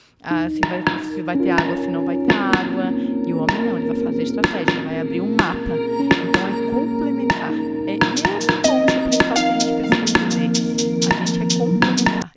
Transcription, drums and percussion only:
0.63 cross-stick
0.87 cross-stick
1.58 cross-stick
2.30 cross-stick
2.53 cross-stick
3.49 cross-stick
4.44 cross-stick
4.68 cross-stick
5.39 cross-stick
6.11 cross-stick
6.34 cross-stick
7.30 cross-stick
8.01 cross-stick
8.17 shaker
8.25 cross-stick
8.41 shaker
8.49 cross-stick
8.64 shaker
8.88 cross-stick, shaker
9.12 shaker
9.20 cross-stick
9.36 shaker
9.60 shaker
9.92 cross-stick
10.07 shaker
10.15 cross-stick
10.31 shaker
10.55 shaker
10.78 shaker
11.02 shaker
11.11 cross-stick
11.26 shaker
11.50 shaker
11.82 cross-stick
11.98 shaker
12.06 cross-stick

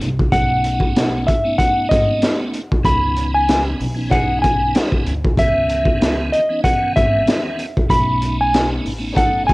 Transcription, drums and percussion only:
0.01 closed hi-hat
0.19 kick
0.32 kick, closed hi-hat
0.64 closed hi-hat
0.80 kick
0.96 snare, closed hi-hat
1.28 kick, closed hi-hat
1.59 kick, closed hi-hat
1.91 kick, snare, closed hi-hat
2.22 snare, closed hi-hat
2.54 closed hi-hat
2.72 kick
2.85 kick, closed hi-hat
3.17 closed hi-hat
3.49 snare, closed hi-hat
3.81 open hi-hat
4.11 kick, closed hi-hat
4.44 kick, closed hi-hat
4.75 snare, closed hi-hat
4.92 kick
5.06 closed hi-hat
5.24 kick
5.37 kick, closed hi-hat
5.69 closed hi-hat
5.85 kick
6.02 snare, closed hi-hat
6.33 closed hi-hat
6.64 kick, closed hi-hat
6.97 kick, closed hi-hat
7.27 snare, closed hi-hat
7.59 closed hi-hat
7.77 kick
7.90 kick, closed hi-hat
8.22 closed hi-hat
8.54 snare, closed hi-hat
8.86 open hi-hat
9.17 kick, closed hi-hat
9.49 kick, closed hi-hat

